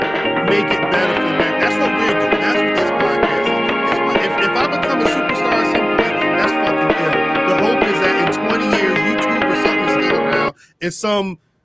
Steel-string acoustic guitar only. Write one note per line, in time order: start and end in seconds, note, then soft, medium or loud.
0.00 0.23 D#3 medium
0.00 0.24 A#3 medium
0.00 0.24 C#4 medium
0.00 0.25 G4 medium
0.24 0.46 D#3 medium
0.24 0.47 A#3 medium
0.24 0.47 C#4 medium
0.24 0.48 G4 medium
0.47 0.92 D#3 medium
0.47 0.94 A#3 medium
0.47 0.94 C#4 medium
0.47 0.94 G4 medium
0.93 1.16 G#2 medium
0.93 1.16 D#3 medium
0.93 1.15 G#3 medium
0.93 1.16 C4 medium
0.93 1.17 D#4 medium
0.93 1.17 G#4 medium
1.16 1.62 G#3 medium
1.16 1.62 C4 medium
1.16 1.63 D#4 medium
1.16 1.65 G#4 medium
1.62 2.07 G#3 medium
1.62 2.07 C4 medium
1.62 2.08 D#4 medium
1.62 2.10 G#4 medium
2.07 2.30 G#3 medium
2.07 2.31 C4 medium
2.07 2.32 D#4 medium
2.07 2.32 G#4 medium
2.31 2.53 G#3 medium
2.31 2.54 C4 medium
2.31 2.55 D#4 medium
2.31 2.55 G#4 medium
2.54 2.77 G#3 medium
2.54 2.78 C4 medium
2.54 2.78 D#4 medium
2.54 2.78 G#4 medium
2.77 3.00 A#2 medium
2.77 2.98 F3 medium
2.77 2.99 G#3 medium
2.77 3.00 C#4 loud
2.77 3.01 G#4 medium
2.99 3.45 F3 medium
2.99 3.46 G#3 medium
2.99 3.46 C#4 medium
2.99 3.47 G#4 medium
3.45 3.91 F3 medium
3.45 3.92 G#3 medium
3.45 3.92 C#4 medium
3.45 3.93 G#4 medium
3.91 4.12 F3 medium
3.91 4.13 G#3 medium
3.91 4.14 C#4 medium
3.91 4.15 G#4 medium
4.13 4.36 F3 medium
4.13 4.37 G#3 medium
4.13 4.38 C#4 medium
4.13 4.38 G#4 medium
4.37 4.60 F3 medium
4.37 4.59 G#3 medium
4.37 4.61 C#4 medium
4.37 4.61 G#4 medium
4.60 4.83 F2 medium
4.60 4.83 C3 medium
4.60 4.81 D#3 medium
4.60 4.82 G#3 medium
4.60 4.83 C4 medium
4.60 4.84 F4 medium
4.82 5.27 D#3 medium
4.82 5.27 G#3 medium
4.82 5.28 C4 medium
4.82 5.29 F4 medium
5.27 5.74 D#3 medium
5.27 5.74 G#3 medium
5.27 5.75 C4 medium
5.27 5.76 F4 medium
5.74 5.96 D#3 medium
5.74 5.97 G#3 medium
5.74 5.98 C4 medium
5.74 5.99 F4 medium
5.97 6.19 D#3 medium
5.97 6.20 G#3 medium
5.97 6.21 C4 medium
5.97 6.22 F4 medium
6.21 6.42 D#3 medium
6.21 6.44 G#3 medium
6.21 6.44 C4 medium
6.21 6.45 F4 medium
6.43 6.66 D#3 medium
6.43 6.67 A#3 medium
6.43 6.67 C#4 medium
6.43 6.67 G4 loud
6.67 7.11 D#3 medium
6.67 7.12 A#3 medium
6.67 7.13 C#4 medium
6.67 7.13 G4 medium
7.12 7.57 D#3 medium
7.12 7.57 A#3 medium
7.12 7.58 C#4 medium
7.12 7.59 G4 medium
7.57 7.79 D#3 medium
7.57 7.80 A#3 medium
7.57 7.81 C#4 medium
7.57 7.82 G4 medium
7.81 8.02 D#3 medium
7.81 8.03 A#3 medium
7.81 8.04 C#4 medium
7.81 8.05 G4 medium
8.03 8.26 D#3 medium
8.03 8.27 A#3 medium
8.03 8.27 C#4 medium
8.03 8.28 G4 medium
8.26 8.49 G#2 medium
8.26 8.50 D#3 loud
8.26 8.48 G#3 medium
8.26 8.49 C4 medium
8.26 8.50 D#4 medium
8.26 8.50 G#4 medium
8.49 8.94 G#3 medium
8.49 8.94 C4 medium
8.49 8.95 D#4 medium
8.49 8.97 G#4 medium
8.94 9.40 G#3 medium
8.94 9.41 C4 medium
8.94 9.41 D#4 medium
8.94 9.43 G#4 medium
9.41 9.62 G#3 medium
9.41 9.63 C4 medium
9.41 9.65 D#4 medium
9.41 9.65 G#4 medium
9.64 9.85 G#3 medium
9.64 9.86 C4 medium
9.64 9.87 D#4 medium
9.64 9.87 G#4 medium
9.86 10.09 G#3 medium
9.86 10.10 C4 medium
9.86 10.10 D#4 medium
9.86 10.10 G#4 medium
10.09 10.32 A#2 medium
10.09 10.30 F3 medium
10.09 10.32 G#3 medium
10.09 10.33 C#4 medium
10.09 10.33 G#4 loud
10.32 10.48 F3 medium
10.32 10.48 G#3 medium
10.32 10.48 C#4 medium
10.32 10.48 G#4 medium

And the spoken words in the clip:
make it better for the next. That's what we're doing. That's what this podcast is. This po- if if I become a superstar at some point, that's fucking ill. The hope is that in 20 years, YouTube or something is still around, and some